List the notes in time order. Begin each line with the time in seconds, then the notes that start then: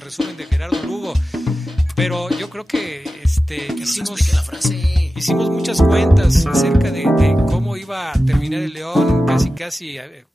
0.20 snare
0.40 snare
0.51 kick, hi-hat pedal
0.72 snare
0.83 high tom
1.03 snare
1.14 kick, hi-hat pedal
1.34 high tom
1.47 floor tom
1.67 snare
1.78 kick, hi-hat pedal
1.98 floor tom
2.11 snare
2.30 snare
2.42 hi-hat pedal
2.74 snare
3.05 snare, hi-hat pedal
3.25 kick
3.37 kick
3.57 snare
3.69 hi-hat pedal, high tom
4.01 mid tom
4.21 kick
4.33 kick, hi-hat pedal
4.52 snare
4.64 floor tom
4.84 kick
4.95 kick, hi-hat pedal
5.16 floor tom
5.28 F3 A3 C4 E4 G4, closed hi-hat
5.59 closed hi-hat
5.78 D#2 F3 A3 C4 E4 G4, closed hi-hat
5.91 E2, closed hi-hat
6.11 G2
6.23 C3, closed hi-hat
6.35 E3
6.42 D3, closed hi-hat
6.53 C#3 F3 A#3 C4 C#4 G#4, closed hi-hat
6.74 G#2
6.87 closed hi-hat
7.05 E3 A#3 C#4 D#4 G4
7.18 G2, closed hi-hat
7.38 A2
7.50 A#2, closed hi-hat
7.82 closed hi-hat
8.13 C3, closed hi-hat
8.33 D3
8.45 D#3, closed hi-hat
8.76 closed hi-hat
8.95 F3 A3 C4 D4 E4, closed hi-hat
9.08 B2, closed hi-hat
9.28 C3
9.40 D3, closed hi-hat